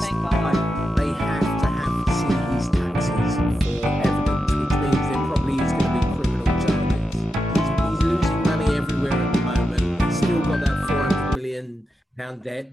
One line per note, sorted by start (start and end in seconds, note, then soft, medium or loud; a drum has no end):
0.00 0.56 C#6 medium
0.10 0.25 A1 medium
0.10 open hi-hat medium
0.31 0.45 A1 medium
0.31 0.52 E3 medium
0.31 0.53 A3 medium
0.31 0.53 C#4 medium
0.31 0.54 E4 loud
0.31 kick medium
0.31 open hi-hat soft
0.53 0.69 A1 medium
0.53 0.82 E3 medium
0.53 0.83 A3 medium
0.53 0.83 C#4 medium
0.53 0.83 E4 medium
0.53 0.95 E6 medium
0.53 snare loud
0.53 open hi-hat medium
0.75 0.91 A1 medium
0.75 open hi-hat soft
0.96 1.11 E2 medium
0.96 1.38 E6 medium
0.96 kick loud
0.96 open hi-hat medium
1.19 1.34 A1 medium
1.19 1.42 E3 medium
1.19 1.42 A3 medium
1.19 1.42 C#4 medium
1.19 1.42 E4 medium
1.19 open hi-hat soft
1.41 1.56 A1 medium
1.41 1.64 E3 medium
1.41 1.64 A3 medium
1.41 1.65 C#4 medium
1.41 1.65 E4 medium
1.41 snare loud
1.41 open hi-hat medium
1.63 1.77 A#1 medium
1.63 1.84 C6 medium
1.63 kick medium
1.63 open hi-hat soft
1.83 2.00 A#1 medium
1.83 3.12 D6 loud
1.83 open hi-hat medium
1.97 snare soft
2.07 2.21 A#1 medium
2.07 2.28 D3 medium
2.07 2.28 F3 medium
2.07 2.29 A#3 medium
2.07 2.30 D4 medium
2.07 kick medium
2.07 open hi-hat medium
2.28 2.43 A#1 medium
2.28 2.58 D3 medium
2.28 2.58 F3 medium
2.28 2.58 A#3 medium
2.28 2.59 D4 medium
2.28 snare loud
2.28 open hi-hat medium
2.50 2.65 A#1 medium
2.50 open hi-hat medium
2.73 2.88 F2 medium
2.73 kick loud
2.73 snare medium
2.95 3.09 A#1 medium
2.95 3.16 D3 medium
2.95 3.16 F3 medium
2.95 3.16 A#3 medium
2.95 3.17 D4 medium
2.95 high tom medium
3.06 high tom medium
3.17 3.31 A#1 medium
3.17 3.46 D3 medium
3.17 3.46 F3 medium
3.17 3.46 A#3 medium
3.17 3.46 D4 medium
3.17 mid tom medium
3.38 3.52 A#1 medium
3.38 floor tom medium
3.51 floor tom medium
3.61 3.75 G1 medium
3.61 kick loud
3.61 crash loud
3.83 3.97 G1 medium
3.83 4.03 D3 medium
3.83 4.04 G3 medium
3.83 4.04 B3 medium
3.83 4.05 D4 medium
3.83 ride medium
4.04 4.19 G1 medium
4.04 4.33 D3 medium
4.04 4.34 G3 medium
4.04 4.34 B3 medium
4.04 4.34 D4 medium
4.04 4.27 D6 medium
4.04 snare loud
4.04 ride medium
4.26 4.41 G1 medium
4.26 4.48 E6 medium
4.26 kick medium
4.26 ride medium
4.48 4.63 D2 medium
4.48 5.13 E6 medium
4.48 kick medium
4.48 ride medium
4.70 4.85 G1 medium
4.70 4.92 D3 medium
4.70 4.93 G3 medium
4.70 4.93 B3 medium
4.70 4.93 D4 medium
4.70 kick medium
4.70 ride medium
4.81 snare soft
4.92 5.06 G1 medium
4.92 5.22 D3 medium
4.92 5.22 G3 medium
4.92 5.22 B3 medium
4.92 5.22 D4 medium
4.92 snare loud
4.92 ride medium
5.14 5.28 D#2 medium
5.14 6.43 B5 medium
5.14 snare soft
5.14 ride medium
5.36 5.51 E1 medium
5.36 kick loud
5.36 ride medium
5.58 5.73 E1 medium
5.58 5.79 E3 medium
5.58 5.80 G3 medium
5.58 5.80 B3 medium
5.58 5.81 E4 loud
5.58 ride medium
5.80 5.94 E1 medium
5.80 6.09 E3 medium
5.80 6.09 G3 medium
5.80 6.10 B3 medium
5.80 6.10 E4 medium
5.80 snare loud
5.80 ride medium
6.02 6.16 E1 medium
6.02 kick medium
6.02 ride medium
6.24 6.39 B1 medium
6.24 kick medium
6.24 ride medium
6.46 6.60 E1 medium
6.46 6.68 E3 medium
6.46 6.68 G3 medium
6.46 6.68 B3 medium
6.46 6.69 E4 medium
6.46 kick medium
6.46 ride medium
6.68 6.91 G1 medium
6.68 6.91 E3 medium
6.68 6.91 G3 medium
6.68 6.91 B3 medium
6.68 6.91 E4 medium
6.68 snare loud
6.68 ride medium
6.90 7.05 A1 medium
6.90 kick medium
6.90 ride medium
7.12 7.27 A1 medium
7.12 ride medium
7.34 7.49 A1 medium
7.34 7.55 E3 medium
7.34 7.55 A3 medium
7.34 7.56 C#4 medium
7.34 7.56 E4 loud
7.34 ride medium
7.55 7.70 A1 medium
7.55 7.85 E3 medium
7.55 7.85 A3 medium
7.55 7.86 C#4 medium
7.55 7.86 E4 medium
7.55 7.79 C6 medium
7.55 snare loud
7.55 ride medium
7.78 7.93 A1 medium
7.78 7.99 E6 medium
7.78 kick medium
7.78 ride medium
8.00 8.15 E2 medium
8.00 8.65 E6 medium
8.00 kick medium
8.00 ride medium
8.22 8.37 A1 medium
8.22 8.43 E3 medium
8.22 8.44 A3 medium
8.22 8.44 C#4 medium
8.22 8.45 E4 medium
8.22 kick medium
8.22 ride medium
8.44 8.60 A1 medium
8.44 8.67 E3 medium
8.44 8.67 A3 medium
8.44 8.67 C#4 medium
8.44 8.68 E4 medium
8.44 snare loud
8.44 ride medium
8.66 8.81 A#1 medium
8.66 9.97 F6 medium
8.66 kick medium
8.66 snare soft
8.66 ride medium
8.89 9.03 A#1 medium
8.89 ride medium
9.10 9.25 A#1 medium
9.10 9.32 D3 medium
9.10 9.32 F3 medium
9.10 9.32 A#3 loud
9.10 9.32 D4 medium
9.10 ride medium
9.33 9.47 A#1 medium
9.33 9.62 D3 medium
9.33 9.62 F3 medium
9.33 9.62 A#3 medium
9.33 9.62 D4 medium
9.33 snare loud
9.33 ride medium
9.55 9.69 A#1 medium
9.55 kick medium
9.55 ride medium
9.78 9.92 F2 medium
9.78 kick medium
9.78 ride loud
10.00 10.14 A#1 medium
10.00 10.21 D3 medium
10.00 10.22 F3 medium
10.00 10.21 A#3 medium
10.00 10.22 D4 medium
10.00 kick medium
10.00 ride medium
10.22 10.36 A#1 medium
10.22 10.51 D3 medium
10.22 10.51 F3 medium
10.22 10.51 A#3 medium
10.22 10.52 D4 medium
10.22 snare loud
10.22 ride medium
10.44 10.58 A#1 medium
10.44 ride medium
10.53 10.67 G6 loud
10.66 10.80 G1 medium
10.66 11.35 D3 medium
10.66 11.35 B3 medium
10.66 11.35 G4 medium
10.66 11.35 B4 medium
10.66 10.82 E6 medium
10.66 kick loud
10.66 ride medium
10.83 10.96 D6 medium
10.88 11.03 G1 medium
10.88 11.09 D3 medium
10.88 11.10 G3 medium
10.88 11.10 B3 medium
10.88 11.11 D4 medium
10.88 ride medium
10.98 11.11 G6 medium
11.09 11.24 G1 medium
11.09 11.35 D3 medium
11.09 11.35 G3 medium
11.09 11.35 B3 medium
11.09 11.35 D4 medium
11.09 11.26 E6 medium
11.09 snare loud
11.09 ride medium
11.27 11.35 D6 medium
11.32 ride medium